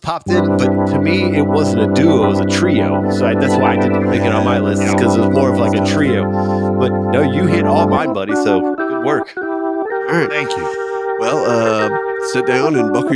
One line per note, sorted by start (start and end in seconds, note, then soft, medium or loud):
0.26 2.20 G2 medium
0.26 2.21 G3 soft
0.26 2.22 C4 soft
0.33 2.22 D4 soft
0.33 2.22 E4 soft
0.37 2.23 B4 medium
2.22 4.12 G2 soft
2.22 3.00 G3 soft
2.22 4.13 C4 soft
2.22 3.01 D4 soft
2.22 4.14 E4 soft
2.22 4.14 B4 medium
3.01 4.13 G3 soft
3.01 4.14 B3 soft
3.01 4.13 D4 soft
3.01 4.15 A4 soft
3.42 3.57 B5 soft
3.54 3.71 A5 soft
3.65 3.88 G5 soft
3.78 3.98 E5 medium
3.90 4.05 D5 medium
4.02 4.18 C5 medium
4.13 6.03 G2 medium
4.13 6.04 G3 medium
4.13 6.04 C4 medium
4.13 6.06 D4 soft
4.13 6.06 E4 medium
4.13 6.06 B4 medium
6.04 7.97 G2 soft
6.04 7.97 G3 soft
6.04 7.97 C4 soft
6.04 7.97 F4 soft
6.04 7.97 A4 soft
7.51 7.95 A3 soft
7.51 7.95 D4 medium
7.98 8.12 C4 medium
7.98 8.14 E4 medium
8.29 8.74 D4 medium
8.29 8.75 F#4 medium
8.78 9.22 E4 medium
8.78 9.23 G4 medium
9.37 9.41 F#4 medium
9.41 9.82 E4 medium
9.41 9.86 G4 medium
9.85 9.89 A4 medium
9.90 11.61 G4 medium
9.90 11.70 A#4 medium
11.62 11.73 A4 medium
11.62 11.70 C5 medium
11.79 12.57 G4 medium
11.79 12.62 A#4 loud
12.59 12.69 E4 medium
12.59 12.67 G4 medium
12.74 13.08 F#4 medium
12.78 13.07 D4 medium
13.07 13.13 E4 medium